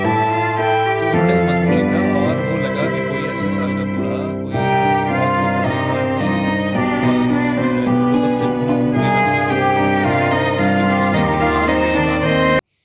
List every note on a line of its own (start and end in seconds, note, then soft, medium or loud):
0.04 0.57 A2 medium
0.04 0.31 E4 medium
0.04 0.59 A5 medium
0.31 0.57 F4 medium
0.58 0.87 E4 medium
0.58 1.09 E4 soft
0.58 1.09 A4 soft
0.58 1.06 G5 medium
0.86 1.15 G4 medium
1.07 1.14 G5 medium
1.12 1.67 F2 medium
1.12 1.64 C4 soft
1.12 1.64 F4 soft
1.12 1.65 A4 soft
1.12 1.67 A4 medium
1.12 1.66 F5 medium
1.67 2.22 G2 soft
1.67 2.20 B3 soft
1.67 2.20 F4 soft
1.67 2.20 G4 soft
1.67 1.95 B4 soft
1.67 2.22 D5 medium
1.96 2.26 G4 soft
2.24 2.80 C2 soft
2.24 4.26 E4 soft
2.24 4.21 C5 soft
2.82 3.35 C4 soft
2.82 3.35 E4 soft
2.82 3.36 G4 soft
3.40 4.31 G2 soft
3.97 4.50 C4 soft
3.97 4.50 E4 soft
3.97 4.50 G4 soft
4.53 5.62 C2 soft
4.53 5.06 D#4 soft
4.53 5.06 G4 medium
4.53 5.06 G5 medium
4.82 5.27 G2 soft
5.09 5.54 C4 soft
5.09 5.66 F4 soft
5.09 5.40 F4 soft
5.09 5.66 F5 medium
5.37 5.82 G2 soft
5.37 5.65 D#4 soft
5.64 6.72 C2 soft
5.64 5.94 D#4 medium
5.64 6.22 G4 soft
5.64 5.92 D#5 medium
5.92 6.37 C4 soft
5.92 6.21 C4 soft
5.92 6.19 C5 medium
6.20 6.64 G2 soft
6.20 6.74 D#4 medium
6.20 6.49 F4 soft
6.20 6.75 D#5 medium
6.47 6.75 C4 soft
6.47 6.74 D#4 soft
6.74 7.82 B1 soft
6.74 7.04 D4 medium
6.74 7.29 G4 medium
6.74 7.04 D5 medium
7.02 7.47 B2 soft
7.02 7.29 D#4 medium
7.02 7.29 D#5 medium
7.30 7.74 D4 soft
7.30 7.56 D4 medium
7.30 7.87 B4 medium
7.30 7.59 D5 medium
7.57 8.02 B2 soft
7.57 7.65 C4 medium
7.57 7.84 C5 medium
7.84 8.92 B1 soft
7.84 8.93 B3 medium
7.84 8.16 G4 soft
7.84 8.92 B4 medium
8.14 8.57 D4 soft
8.14 8.39 G#4 medium
8.40 8.85 B2 soft
8.40 8.48 G4 soft
8.68 8.96 D4 soft
8.68 8.76 F4 medium
8.95 10.01 C2 soft
8.95 9.21 D#4 medium
8.95 9.51 G#4 medium
8.95 9.51 G#5 medium
9.22 9.67 G2 soft
9.22 9.51 F4 medium
9.49 9.94 C4 soft
9.49 9.78 G4 medium
9.49 10.05 G4 medium
9.49 10.06 G5 medium
9.76 10.21 G2 soft
9.76 10.58 D#4 medium
10.04 11.10 C2 soft
10.04 10.32 F4 medium
10.04 10.33 F5 medium
10.31 10.75 C4 soft
10.31 10.58 D#4 medium
10.31 10.60 D#5 medium
10.58 11.02 G2 soft
10.58 11.15 F4 medium
10.58 10.85 F4 medium
10.58 11.13 F5 medium
10.85 11.13 C4 soft
10.85 11.12 G4 medium
11.13 12.19 D#2 medium
11.13 11.40 D#4 medium
11.13 11.66 G4 medium
11.13 11.21 D#5 medium
11.40 11.84 D#3 soft
11.40 11.69 F4 medium
11.40 11.48 F5 medium
11.67 12.11 C4 soft
11.67 11.94 D#4 medium
11.67 12.21 C5 medium
11.67 11.76 D#5 medium
11.95 12.39 D#3 soft
11.95 12.03 D4 medium
11.95 12.24 D5 medium
12.22 12.59 D#2 medium
12.22 12.59 C4 medium
12.22 12.59 C5 loud
12.22 12.59 D#5 medium
12.49 12.59 C4 soft